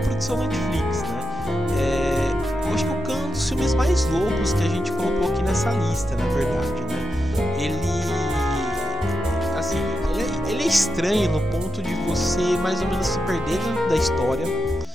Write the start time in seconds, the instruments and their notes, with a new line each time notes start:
Already playing: upright bass G#1, nylon-string guitar G#2 F3 A#3 C4, trumpet G#3, tine electric piano D#4 F4 A#4 C5
0.04 shaker
0.27 upright bass G#1, flugelhorn D#4, shaker
0.50 nylon-string guitar F3 A#3 C4, shaker
0.74 upright bass D#2, nylon-string guitar D#3, flugelhorn G#4, shaker
0.97 flugelhorn G4, shaker
1.21 shaker
1.44 upright bass G#1, nylon-string guitar F3 D#4, tine electric piano D#4 F4 A#4 C5, shaker
1.48 flugelhorn F4
1.66 upright bass G1, nylon-string guitar G2, trumpet A#3, tine electric piano D#4 F4, shaker
1.70 tine electric piano G4 A#4
1.93 shaker
2.16 upright bass G1, nylon-string guitar F3 D#4, shaker
2.39 flugelhorn D#4, shaker
2.62 upright bass D#2, nylon-string guitar G2 F3, shaker
2.66 nylon-string guitar D#4
2.86 shaker
3.09 nylon-string guitar F3 D#4, shaker
3.34 upright bass G1, shaker
3.55 upright bass C2, nylon-string guitar C3 G3 A#3, trumpet C4, tine electric piano D#4 G4 A#4, shaker
3.59 nylon-string guitar D#4, tine electric piano C5
3.81 shaker
4.04 upright bass C2, shaker
4.28 nylon-string guitar G3 A#3 D#4, shaker
4.32 flugelhorn F4
4.50 upright bass G2, nylon-string guitar G2, shaker
4.74 shaker
4.98 nylon-string guitar G3 A#3 D#4, tine electric piano D#4 G4 A#4 C5, shaker
5.23 upright bass C2, flugelhorn G4, shaker
5.45 upright bass G#1, nylon-string guitar G#2 F#3 B3 C#4, trumpet C#4, tine electric piano F#4 A#4 B4, flugelhorn G#4, shaker
5.51 tine electric piano C#5
5.71 shaker
5.94 upright bass G#1, shaker
6.18 nylon-string guitar F3 B3 D#4, flugelhorn B4, shaker
6.40 upright bass C#2, nylon-string guitar C#3, trumpet D#4, tine electric piano F4 G#4 B4, shaker
6.45 tine electric piano D#5
6.65 shaker
6.89 nylon-string guitar F3 B3 D#4, shaker
7.12 upright bass C#2, shaker
7.33 upright bass F#2, trumpet F4, tine electric piano G#4 A#4, shaker
7.37 nylon-string guitar F#3 A#3 F4 G#4, tine electric piano C#5 F5
7.58 shaker
7.82 upright bass F#2, flugelhorn F4, shaker
8.06 nylon-string guitar A#3 G#4, flugelhorn F#4, shaker
8.30 upright bass C#2, nylon-string guitar C#3, flugelhorn G#4, shaker
8.54 flugelhorn F#4, shaker
8.75 tine electric piano G#4 A#4 C#5 D#5, shaker
9.01 upright bass F#2, nylon-string guitar G3 C#4, flugelhorn E4, shaker
9.22 upright bass D#2, nylon-string guitar D#3, trumpet C#4, tine electric piano G4 A#4 C#5, shaker
9.28 tine electric piano E5
9.48 shaker
9.71 upright bass D#2, nylon-string guitar G3 C#4 E4, shaker
9.96 flugelhorn D#4, shaker
10.19 upright bass A#1, nylon-string guitar A#2 G3 C#4, shaker
10.42 tine electric piano G4 A#4 C#5 G5, shaker
10.67 nylon-string guitar G3 C#4 E4, shaker
10.90 upright bass D#2, shaker
11.12 upright bass G#1, nylon-string guitar F3 A#3 C4, trumpet C4, tine electric piano F4 A#4 C5, shaker
11.18 tine electric piano D#5
11.38 shaker
11.61 upright bass G1, shaker
11.84 nylon-string guitar D#3 A3 C#4, shaker
11.88 flugelhorn F4
12.06 upright bass F1, nylon-string guitar F2, trumpet C#4, tine electric piano D#4 A4 C5, shaker
12.12 tine electric piano C#5
12.32 shaker
12.55 shaker
12.79 upright bass F1, nylon-string guitar G#3 F4, shaker
12.83 flugelhorn G4
12.99 upright bass A#1, nylon-string guitar A#2, trumpet C4, tine electric piano F4 G#4, shaker
13.03 tine electric piano A#4 C5
13.08 flugelhorn G#4
13.27 shaker
13.50 upright bass A#1, nylon-string guitar G#3 F4, shaker
13.74 flugelhorn A#4, shaker
13.95 upright bass D#2, nylon-string guitar D#3 A#3 C#4, trumpet A#3, tine electric piano F4 G4 A#4, shaker
13.99 nylon-string guitar G4, tine electric piano C#5
14.21 shaker
14.45 nylon-string guitar A#3 C#4 G4, shaker
14.69 upright bass D#2, shaker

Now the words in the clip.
produção Netflix, né? É, acho que o Khan é um dos filmes mais loucos que a gente colocou aqui nessa lista, na verdade, né? Ele assim, ele é, ele é, estranho no ponto de você mais ou menos se perder dentro da história